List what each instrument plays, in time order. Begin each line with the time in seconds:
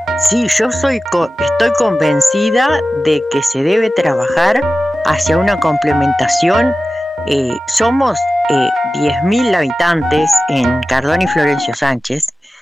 0.07 bansuri D#5, tabla na, tabla ge
0.73 tabla tin, tabla ge
1.05 tabla na
1.22 tabla ke
1.39 bansuri D5, tabla na, tabla ge
2.04 bansuri C5, tabla na
2.69 bansuri A#4, tabla tin, tabla ge
3.33 tabla na
3.66 bansuri A#4
3.98 bansuri C5, tabla te
4.14 tabla te
4.30 tabla ke
4.46 tabla te
4.61 bansuri D5, tabla na, tabla ge
4.94 bansuri D#5, tabla te
5.10 tabla ge
5.25 bansuri D#5, tabla na, tabla ge
5.43 bansuri F5
5.58 tabla te
5.89 bansuri F#5, tabla na, tabla ge
6.21 bansuri F5, tabla te
6.54 bansuri D5, tabla na, tabla ge
6.78 bansuri D#5
7.18 tabla tin, tabla ge
7.50 tabla na
7.81 tabla na, tabla ge
8.13 bansuri F5
8.45 bansuri F#5, tabla na
8.76 bansuri F5, tabla na
9.07 tabla tin, tabla ge
9.39 tabla na
9.70 tabla na
10.02 bansuri F#5, tabla tin, tabla ge
10.17 bansuri G#5, tabla ke
10.33 bansuri F#5, tabla na
10.49 bansuri F5, tabla te
10.64 bansuri D#5, tabla na, tabla ge
11.11 bansuri F#5, tabla tin, tabla ge
11.26 bansuri G#5, tabla ke
11.42 bansuri F#5, tabla na
11.58 bansuri F5, tabla te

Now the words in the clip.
sí, yo soy estoy convencida de que se debe trabajar hacia una complementación. Eh, somos eh, 10.000 habitantes en Cardón y Florencio Sánchez